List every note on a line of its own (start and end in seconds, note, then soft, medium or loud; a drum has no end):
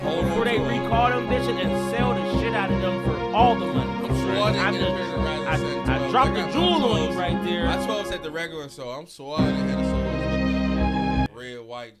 0.00 0.20 F4 soft
0.00 0.22 G#4 soft
0.00 0.88 C5 soft
0.00 0.21 C#5 soft
0.00 0.88 C6 soft
0.20 0.28 C2 soft
0.20 0.30 C2 soft
0.20 0.57 G#3 soft
0.20 0.43 C4 soft
0.20 0.56 F4 soft
0.20 0.56 G#4 soft
0.56 0.65 C2 soft
0.56 0.78 C3 medium
0.56 0.91 F4 soft
0.56 0.90 G#4 soft
0.56 0.91 C#5 soft
0.91 1.01 C2 soft
0.91 1.13 C3 soft
0.91 1.26 F4 soft
0.91 1.25 G#4 soft
0.91 1.26 C#5 soft
0.91 3.00 D#6 soft
1.26 1.36 C2 soft
1.26 1.37 C2 soft
1.26 1.49 C3 soft
1.26 1.62 F4 soft
1.26 1.61 G#4 soft
1.26 1.62 C#5 soft
1.62 1.72 C2 soft
1.62 1.84 C3 soft
1.62 1.98 F4 soft
1.62 1.97 G#4 soft
1.62 1.98 C#5 soft
1.98 2.06 C2 soft
1.98 2.07 C2 soft
1.98 2.19 C3 soft
1.98 2.33 F4 soft
1.98 2.33 G#4 soft
1.98 2.33 C#5 soft
2.33 2.42 C2 medium
2.33 2.43 C2 medium
2.33 2.54 C3 medium
2.33 2.68 F4 soft
2.33 2.68 A#4 medium
2.33 2.67 C#5 soft
2.69 2.77 C2 soft
2.69 2.79 C2 soft
2.69 2.90 C3 soft
2.69 3.04 F4 soft
2.69 3.04 A#4 soft
2.69 3.03 C#5 soft
3.04 3.13 C2 soft
3.04 3.13 C2 medium
3.04 3.39 A#3 soft
3.04 3.25 C4 soft
3.04 3.38 F4 soft
3.04 3.39 A#4 soft
3.39 3.48 C2 medium
3.39 3.48 C2 soft
3.39 3.60 C3 soft
3.39 3.73 F4 soft
3.39 3.75 A#4 soft
3.39 3.74 C#5 soft
3.74 3.82 C2 medium
3.74 3.83 C2 medium
3.74 4.09 A#3 soft
3.74 3.96 C4 soft
3.74 4.09 F4 soft
3.74 4.08 A#4 soft
4.10 4.18 C2 soft
4.10 4.32 C3 medium
4.10 4.45 F4 soft
4.10 4.45 A#4 soft
4.10 4.44 C#5 soft
4.45 4.53 C2 medium
4.45 4.54 C2 medium
4.45 4.67 C3 soft
4.45 4.79 F4 soft
4.45 4.80 A#4 soft
4.45 4.79 C#5 soft
4.80 4.89 C2 soft
4.80 4.90 C2 soft
4.80 5.02 C3 soft
4.80 5.15 F4 soft
4.80 5.16 A#4 soft
4.80 5.15 C#5 soft
5.16 5.24 C2 soft
5.16 5.25 C2 soft
5.16 5.37 C3 soft
5.16 5.50 F4 soft
5.16 5.52 A#4 soft
5.16 5.49 C#5 soft
5.50 5.60 C2 soft
5.50 5.72 C3 soft
5.50 5.85 F4 soft
5.50 5.87 A#4 soft
5.50 5.85 C#5 soft
5.86 5.95 C2 soft
5.86 6.07 C3 soft
5.86 6.20 F4 soft
5.86 6.21 G#4 soft
5.86 6.20 C#5 soft
6.21 6.30 C2 soft
6.21 6.42 C3 soft
6.21 6.56 F4 soft
6.21 6.57 G#4 soft
6.21 6.56 C#5 soft
6.55 6.65 C2 soft
6.55 6.66 C2 soft
6.55 6.92 G#3 soft
6.55 6.77 C4 soft
6.55 6.91 F4 soft
6.55 6.92 G#4 soft
6.91 7.00 C2 soft
6.91 7.01 C2 soft
6.91 7.13 C3 soft
6.91 7.26 F4 soft
6.91 7.27 G#4 soft
6.91 7.27 C#5 soft
7.26 7.35 C2 soft
7.26 7.37 C2 soft
7.26 7.63 G#3 soft
7.26 7.48 C4 soft
7.26 7.62 F4 soft
7.26 7.62 G#4 soft
7.61 7.71 C2 soft
7.61 7.73 C2 soft
7.61 7.83 C3 soft
7.61 7.98 F4 soft
7.61 7.98 G#4 soft
7.61 7.98 C#5 soft
9.38 11.26 C2 medium
9.38 9.60 C3 medium
9.38 11.26 D#3 medium
9.38 11.26 G3 medium
9.38 11.26 C4 medium
9.38 11.26 C4 soft
9.38 11.26 D#4 soft
9.38 11.26 C5 medium
9.38 taiko medium
9.74 9.96 C3 soft
9.74 11.26 D#6 soft
9.93 taiko medium
10.09 10.31 C4 soft
10.09 10.77 D#5 medium
10.46 10.67 C3 soft
10.80 11.02 C4 soft
10.80 11.26 G#5 medium
10.80 taiko medium
11.16 11.26 C3 soft
11.16 taiko medium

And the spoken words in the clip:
Hold on Before they to 'em. recall them bitches and sell the shit out of them for all the money. I'm sure I didn't I'm get a pair of the Rising I, Sun I 12s. dropped the got my jewel on you right there. My 12s had the regular sole. I'm sure I didn't have the soles with the Yeah. Red, white.